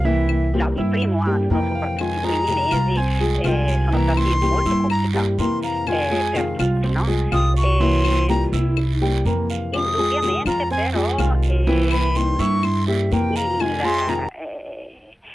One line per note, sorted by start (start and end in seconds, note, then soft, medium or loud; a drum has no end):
0.00 0.71 C2 medium
0.05 0.28 C3 medium
0.05 0.44 E3 medium
0.05 0.28 E3 medium
0.05 0.29 A#3 medium
0.05 0.28 C4 medium
0.05 0.45 E4 medium
0.05 0.28 E4 medium
0.05 0.54 E5 medium
0.05 0.45 E5 medium
0.29 0.53 A#3 soft
0.29 0.53 C4 soft
0.29 0.52 E4 soft
0.29 claves medium
0.53 0.76 C3 medium
0.53 0.77 E3 medium
0.53 0.73 G3 medium
0.53 0.77 A#3 medium
0.53 0.77 C4 medium
0.53 0.75 E4 medium
0.53 0.74 G4 medium
0.53 0.74 G5 medium
0.77 1.46 G2 medium
0.77 1.00 A#3 soft
0.77 1.00 C4 soft
0.77 1.00 E4 medium
0.77 1.18 E4 medium
0.77 1.18 E5 medium
0.77 1.18 E6 medium
1.01 muted nylon-string guitar stroke medium
1.01 claves medium
1.25 1.46 G3 medium
1.25 1.50 A#3 soft
1.25 1.50 C4 soft
1.25 1.49 E4 medium
1.25 1.47 G4 medium
1.25 1.47 G5 medium
1.49 2.65 F2 medium
1.49 1.98 C3 medium
1.49 1.98 E3 medium
1.49 1.70 A#3 medium
1.49 1.98 A#3 medium
1.49 1.98 C4 medium
1.49 1.99 E4 medium
1.49 1.71 A#4 medium
1.49 2.02 G5 medium
1.49 1.71 A#5 medium
1.75 2.15 F5 medium
1.99 2.22 C3 medium
1.99 2.23 D#3 medium
1.99 2.23 G#3 medium
1.99 2.23 C4 medium
1.99 2.22 F4 medium
1.99 2.26 G#5 medium
1.99 long guiro medium
1.99 claves medium
2.23 2.63 G#3 medium
2.23 2.48 G#3 soft
2.23 2.47 C4 soft
2.23 2.47 F4 medium
2.23 2.63 G#4 medium
2.23 2.64 G#5 medium
2.23 2.99 A#5 loud
2.47 2.71 C3 medium
2.47 2.71 D#3 medium
2.47 2.71 G#3 medium
2.47 2.72 C4 medium
2.47 2.71 F4 medium
2.47 short guiro medium
2.71 3.40 C2 loud
2.71 2.96 G#3 soft
2.71 2.96 C4 soft
2.71 2.92 F4 medium
2.71 2.95 F4 soft
2.71 2.92 F5 medium
2.71 2.92 F6 medium
2.71 short guiro medium
2.71 claves medium
2.96 3.16 C4 medium
2.96 3.16 C5 medium
2.96 3.21 G#5 medium
2.96 3.16 C6 medium
2.96 muted nylon-string guitar stroke medium
2.96 long guiro medium
3.20 3.40 G#3 medium
3.20 3.44 G#3 soft
3.20 3.44 C4 soft
3.20 3.43 F4 medium
3.20 3.40 G#4 medium
3.20 3.41 G#5 medium
3.44 4.59 C2 loud
3.44 3.92 C3 medium
3.44 3.92 D#3 medium
3.44 3.93 G#3 medium
3.44 3.93 C4 medium
3.44 3.84 F4 medium
3.44 3.93 F4 medium
3.44 3.84 F5 medium
3.44 3.95 G#5 medium
3.44 3.85 F6 medium
3.44 short guiro medium
3.44 claves medium
3.68 short guiro medium
3.93 4.16 C3 medium
3.93 4.33 E3 medium
3.93 4.17 E3 medium
3.93 4.17 A#3 medium
3.93 4.17 C4 medium
3.93 4.33 E4 medium
3.93 4.16 E4 medium
3.93 4.33 E5 medium
3.93 4.19 A#5 loud
3.93 long guiro medium
4.17 4.41 A#3 soft
4.17 4.41 C4 soft
4.17 4.40 E4 soft
4.17 4.90 C6 loud
4.17 claves medium
4.41 4.65 C3 medium
4.41 4.65 E3 medium
4.41 4.62 G3 medium
4.41 4.65 A#3 medium
4.41 4.66 C4 medium
4.41 4.64 E4 medium
4.41 4.62 G4 medium
4.41 4.62 G5 medium
4.41 short guiro medium
4.65 5.34 G2 medium
4.65 4.89 A#3 soft
4.65 4.89 C4 soft
4.65 4.89 E4 soft
4.65 5.05 E4 medium
4.65 5.06 E5 medium
4.65 5.06 E6 medium
4.65 short guiro medium
4.90 5.05 A#5 medium
4.90 muted nylon-string guitar stroke medium
4.90 long guiro medium
4.90 claves medium
5.14 5.34 G3 medium
5.14 5.38 A#3 soft
5.14 5.38 C4 soft
5.14 5.37 E4 medium
5.14 5.34 G4 medium
5.14 5.34 G5 medium
5.38 6.53 F2 medium
5.38 5.85 C3 medium
5.38 5.86 E3 medium
5.38 5.58 A#3 medium
5.38 5.86 A#3 medium
5.38 5.86 C4 medium
5.38 5.87 E4 medium
5.38 5.59 A#4 medium
5.38 5.59 A#5 medium
5.38 5.62 C6 medium
5.38 short guiro medium
5.63 6.03 F5 medium
5.63 5.89 A#5 medium
5.63 short guiro medium
5.86 6.10 C3 medium
5.86 6.10 D#3 medium
5.86 6.11 G#3 medium
5.86 6.11 C4 medium
5.86 6.10 F4 medium
5.86 6.39 G#5 medium
5.86 long guiro medium
5.86 claves medium
6.11 6.51 G#3 medium
6.11 6.34 G#3 soft
6.11 6.35 C4 soft
6.11 6.34 F4 medium
6.11 6.51 G#4 medium
6.11 6.51 G#5 medium
6.34 6.58 C3 medium
6.34 6.59 D#3 medium
6.34 6.59 G#3 medium
6.34 6.59 C4 medium
6.34 6.58 F4 medium
6.34 6.60 F5 medium
6.34 short guiro medium
6.59 7.28 C2 medium
6.59 6.82 G#3 soft
6.59 6.83 C4 soft
6.59 6.83 F4 soft
6.59 6.79 F4 medium
6.59 6.79 F5 medium
6.59 6.80 F6 medium
6.59 short guiro medium
6.59 claves medium
6.83 7.03 C4 medium
6.83 7.04 C5 medium
6.83 7.04 C6 medium
6.83 muted nylon-string guitar stroke medium
6.83 long guiro medium
7.07 7.27 G#3 medium
7.07 7.32 G#3 soft
7.07 7.32 C4 soft
7.07 7.31 F4 medium
7.07 7.28 G#4 medium
7.07 7.28 G#5 medium
7.31 8.46 C2 medium
7.31 7.79 C3 medium
7.31 7.80 D#3 medium
7.31 7.80 G#3 medium
7.31 7.80 C4 medium
7.31 7.71 F4 medium
7.31 7.80 F4 medium
7.31 7.72 F5 medium
7.31 7.55 D#6 loud
7.31 7.72 F6 medium
7.31 short guiro medium
7.31 claves medium
7.57 7.82 C#6 loud
7.57 short guiro medium
7.80 8.04 C3 medium
7.80 8.20 E3 medium
7.80 8.04 E3 medium
7.80 8.04 A#3 medium
7.80 8.04 C4 medium
7.80 8.20 E4 medium
7.80 8.04 E4 medium
7.80 8.20 E5 medium
7.80 8.29 C6 loud
7.80 long guiro medium
8.05 8.28 A#3 soft
8.05 8.29 C4 soft
8.05 8.28 E4 medium
8.05 claves medium
8.28 8.52 C3 medium
8.28 8.52 E3 medium
8.28 8.48 G3 medium
8.28 8.52 A#3 medium
8.28 8.53 C4 medium
8.28 8.51 E4 medium
8.28 8.49 G4 medium
8.28 8.49 G5 medium
8.28 8.44 A#5 loud
8.28 short guiro medium
8.52 9.21 C2 medium
8.52 8.76 A#3 soft
8.52 8.77 C4 soft
8.52 8.76 E4 soft
8.52 8.92 E4 medium
8.52 8.93 E5 medium
8.52 8.93 E6 medium
8.52 short guiro medium
8.77 muted nylon-string guitar stroke medium
8.77 long guiro medium
8.77 claves medium
9.01 9.21 G3 medium
9.01 9.25 A#3 soft
9.01 9.25 C4 soft
9.01 9.24 E4 medium
9.01 9.21 G4 medium
9.01 9.22 G5 medium
9.25 10.39 F2 medium
9.25 9.72 C3 medium
9.25 9.73 E3 medium
9.25 9.45 A#3 medium
9.25 9.73 A#3 medium
9.25 9.74 C4 medium
9.25 9.74 E4 medium
9.25 9.45 A#4 medium
9.25 9.46 A#5 medium
9.25 short guiro medium
9.50 9.90 F5 medium
9.50 short guiro medium
9.73 9.97 C3 medium
9.73 9.97 D#3 medium
9.73 9.97 G#3 medium
9.73 9.97 C4 medium
9.73 9.96 F4 medium
9.73 10.43 D#6 medium
9.73 long guiro medium
9.73 claves medium
9.98 10.38 G#3 medium
9.98 10.22 G#3 soft
9.98 10.21 C4 soft
9.98 10.21 F4 soft
9.98 10.38 G#4 medium
9.98 10.38 G#5 medium
10.22 10.45 C3 medium
10.22 10.45 D#3 medium
10.22 10.46 G#3 medium
10.22 10.46 C4 medium
10.22 10.45 F4 medium
10.22 short guiro medium
10.45 11.14 F2 medium
10.45 10.71 G#3 soft
10.45 10.70 C4 soft
10.45 10.69 F4 soft
10.45 10.66 F4 medium
10.45 10.66 F5 medium
10.45 10.69 A#5 medium
10.45 10.66 F6 medium
10.45 short guiro medium
10.45 claves medium
10.71 10.90 C4 medium
10.71 10.91 C5 medium
10.71 10.86 G#5 medium
10.71 10.91 C6 medium
10.71 muted nylon-string guitar stroke medium
10.71 long guiro medium
10.94 11.14 G#3 medium
10.94 11.18 G#3 soft
10.94 11.18 C4 medium
10.94 11.17 F4 soft
10.94 11.15 G#4 medium
10.94 11.15 G#5 medium
11.18 12.33 C2 medium
11.18 11.65 C3 medium
11.18 11.66 D#3 medium
11.18 11.66 G#3 medium
11.18 11.67 C4 medium
11.18 11.58 F4 medium
11.18 11.67 F4 medium
11.18 11.59 F5 medium
11.18 11.59 F6 medium
11.18 short guiro medium
11.18 claves medium
11.43 short guiro medium
11.66 11.90 C3 medium
11.66 12.07 E3 medium
11.66 11.90 E3 medium
11.66 11.90 A#3 medium
11.66 11.90 C4 medium
11.66 12.07 E4 medium
11.66 11.89 E4 medium
11.66 12.07 E5 medium
11.66 long guiro medium
11.90 12.15 A#3 soft
11.90 12.14 C4 soft
11.90 12.14 E4 medium
11.90 12.18 B5 loud
11.90 claves medium
12.15 12.38 C3 medium
12.15 12.38 E3 medium
12.15 12.35 G3 medium
12.15 12.39 A#3 medium
12.15 12.39 C4 medium
12.15 12.38 E4 medium
12.15 12.35 G4 medium
12.15 12.36 G5 medium
12.15 12.42 C6 medium
12.15 short guiro medium
12.39 13.07 G2 loud
12.39 12.63 A#3 soft
12.39 12.63 C4 soft
12.39 12.62 E4 soft
12.39 12.79 E4 medium
12.39 12.79 E5 medium
12.39 12.66 C#6 loud
12.39 12.79 E6 medium
12.39 short guiro medium
12.63 12.88 C6 medium
12.63 muted nylon-string guitar stroke medium
12.63 long guiro medium
12.63 claves medium
12.87 13.07 G3 medium
12.87 13.11 A#3 soft
12.87 13.11 C4 soft
12.87 13.10 E4 medium
12.87 13.08 G4 medium
12.87 13.14 E5 soft
12.87 13.08 G5 medium
13.11 14.26 F2 medium
13.11 13.58 C3 medium
13.11 13.59 E3 medium
13.11 13.59 A#3 medium
13.11 13.32 A#3 medium
13.11 13.59 C4 medium
13.11 13.60 E4 medium
13.11 13.32 A#4 medium
13.11 13.37 G5 medium
13.11 13.32 A#5 medium
13.11 short guiro medium
13.36 13.76 F5 medium
13.36 13.62 A#5 loud
13.36 short guiro medium
13.59 13.83 C3 medium
13.59 13.83 D#3 medium
13.59 13.83 G#3 medium
13.59 13.83 C4 medium
13.59 13.82 F4 medium
13.59 13.86 G#5 medium
13.59 long guiro medium
13.59 claves medium
13.83 14.24 G#3 medium
13.83 14.07 G#3 soft
13.83 14.07 C4 soft
13.83 14.07 F4 soft
13.83 14.24 G#4 medium
13.83 14.24 G#5 medium
13.83 14.11 C6 loud
14.07 14.29 C3 medium
14.07 14.29 D#3 medium
14.07 14.29 G#3 medium
14.07 14.29 C4 medium
14.07 14.29 F4 medium
14.07 14.29 A#5 medium
14.07 short guiro medium